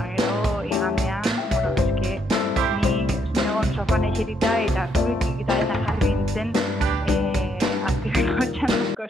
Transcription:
0.05 upright bass A1
0.18 upright bass A2, upright piano A3 C#4 E4 B4, snare, closed hi-hat
0.44 upright bass E2, kick, closed hi-hat
0.71 upright piano A3 C#4 E4 G4, closed hi-hat
0.97 upright bass A1, kick, closed hi-hat
1.23 snare, closed hi-hat
1.38 upright piano E5 G5
1.51 upright bass B1, upright piano C#5 E5, kick, closed hi-hat
1.63 upright bass F1, upright piano G4 B4
1.77 upright bass G1, upright piano G3 C4 E4 C5, kick, closed hi-hat
2.03 closed hi-hat
2.17 upright bass G1
2.30 upright bass G2, upright piano G3 C4 E4 A4, snare, closed hi-hat
2.56 upright bass G2, horn section E4 G4 C5, kick, closed hi-hat
2.83 upright bass C2, upright piano G3 C4 E4 C5, kick, closed hi-hat
3.08 kick, closed hi-hat
3.23 upright bass D2
3.35 upright piano G3 C4 E4 C5, snare, closed hi-hat
3.62 upright bass C2, kick, closed hi-hat
3.75 upright bass G1
3.89 upright bass F1, upright piano A3 C4 F4 C5, kick, closed hi-hat
4.15 closed hi-hat
4.28 upright bass F1
4.41 upright bass F2, upright piano A3 C4 F4 G4, snare, closed hi-hat
4.68 upright bass C2, kick, closed hi-hat
4.95 upright bass F2, upright piano A3 C4 F4 D5, kick, closed hi-hat
5.21 upright bass C2, kick, closed hi-hat
5.48 upright piano A3 C4 F4 C5, snare
5.61 high tom
5.74 upright bass A1, mid tom
5.87 upright bass F1, floor tom
6.01 upright bass G1, upright piano G3 B3 D4 B4, kick, closed hi-hat
6.28 closed hi-hat
6.40 upright bass G1
6.54 upright bass G2, upright piano G3 B3 D4 B4, snare, closed hi-hat
6.81 upright bass D2, horn section D4 G4 B4, kick, closed hi-hat
7.08 upright piano G3 B3 D4 B4, kick, closed hi-hat
7.34 upright bass G1, kick, closed hi-hat
7.60 upright piano G3 B3 D4 B4, snare, closed hi-hat
7.88 upright bass B1, kick, closed hi-hat
8.02 upright bass C2
8.14 upright bass D#2, upright piano G3 D#4 F4 A#4, kick, closed hi-hat
8.41 closed hi-hat
8.55 upright bass D#2
8.68 upright bass D#3, upright piano G3 D#4 F4 A#4, snare, closed hi-hat
8.83 snare

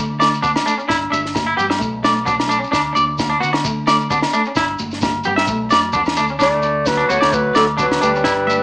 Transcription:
Already playing: fretless electric bass D3, clean electric guitar A3
0.19 clean electric guitar A3 D5, snare, muted conga, low agogo, shekere
0.34 shekere
0.42 clean electric guitar B3 D4, kick, high conga, shekere
0.56 snare, low agogo, shekere
0.66 clean electric guitar A3 D4, shekere
0.78 clean electric guitar C#4, shekere
0.88 fretless electric bass G1, clean electric guitar D4 E4, kick, snare, muted conga, low agogo, shekere
1.10 fretless electric bass G1, clean electric guitar D4 E5, high conga, shekere
1.26 snare
1.35 kick, snare, muted conga, high conga, low agogo, shekere
1.47 clean electric guitar E4
1.57 fretless electric bass G2, clean electric guitar B3 G4, low conga, shekere
1.70 muted clean electric guitar stroke, snare, low agogo
1.79 fretless electric bass B1, clean electric guitar A3, kick, muted conga, shekere
2.03 clean electric guitar A3 D5, snare, muted conga, high conga, low agogo, shekere
2.16 shekere
2.25 clean electric guitar B3 D4, kick, high conga, shekere
2.40 snare, low agogo
2.48 clean electric guitar A3 D4, shekere
2.59 clean electric guitar C#4
2.64 shekere
2.71 fretless electric bass D2, clean electric guitar D4, kick, snare, muted conga, low agogo, shekere
2.93 clean electric guitar D4 D5, high conga, shekere
2.97 fretless electric bass D2
3.19 kick, snare, muted conga, high conga, low agogo, shekere
3.30 clean electric guitar D4
3.40 fretless electric bass D3, clean electric guitar B3 F#4, shekere
3.53 muted clean electric guitar stroke, snare, low agogo
3.64 clean electric guitar A3, kick, muted conga, shekere
3.87 clean electric guitar A3 D5, snare, muted conga, low agogo, shekere
4.00 shekere
4.10 clean electric guitar B3 D4, kick, high conga, shekere
4.22 snare, low agogo, shekere
4.33 clean electric guitar A3 D4, shekere
4.45 clean electric guitar C#4, shekere
4.55 fretless electric bass G1, clean electric guitar D4 E4, kick, snare, muted conga, low agogo, shekere
4.79 fretless electric bass G1, high conga, shekere
4.91 snare, shekere
5.01 kick, snare, muted conga, high conga, low agogo, shekere
5.24 fretless electric bass G2, clean electric guitar B3 G4, low conga, shekere
5.36 clean electric guitar E5, snare, low agogo
5.47 fretless electric bass B1, clean electric guitar A3, kick, muted conga, shekere
5.70 fretless electric bass F#2, clean electric guitar D5, snare, muted conga, high conga, low agogo, shekere
5.81 shekere
5.93 fretless electric bass E2, clean electric guitar B3 D4, kick, high conga, shekere
6.05 snare, low agogo, shekere
6.16 fretless electric bass D2, clean electric guitar A3 D4, shekere
6.27 clean electric guitar C#4, shekere
6.39 fretless electric bass D2, alto saxophone A3, clean electric guitar D4, clarinet D5, kick, snare, muted conga, low agogo, shekere
6.63 clean electric guitar D4, shekere
6.86 alto saxophone F#3, clarinet B4, kick, snare, high conga, low agogo, shekere
6.97 clean electric guitar D4, shekere
7.09 fretless electric bass D2, alto saxophone A3, clean electric guitar B3 F#4, clarinet C#5, muted conga, high conga, shekere
7.21 fretless electric bass D2, clean electric guitar D5, snare, low agogo
7.32 alto saxophone F#3, clean electric guitar A3, clarinet B4, kick, muted conga, shekere
7.55 fretless electric bass D2, alto saxophone F#3, clean electric guitar A3 D5, clarinet A4, snare, low agogo, shekere
7.77 alto saxophone F#3, clean electric guitar B3 D4, clarinet B4, kick, high conga, shekere
7.91 fretless electric bass D2, snare, low agogo
8.01 fretless electric bass D2, alto saxophone G3, clean electric guitar A3 D4, clarinet B4, shekere
8.15 clean electric guitar C#4, shekere
8.24 fretless electric bass G1, clean electric guitar D4 E4, kick, snare, muted conga, low agogo, shekere
8.47 clean electric guitar D4 E5, muted conga, high conga, shekere

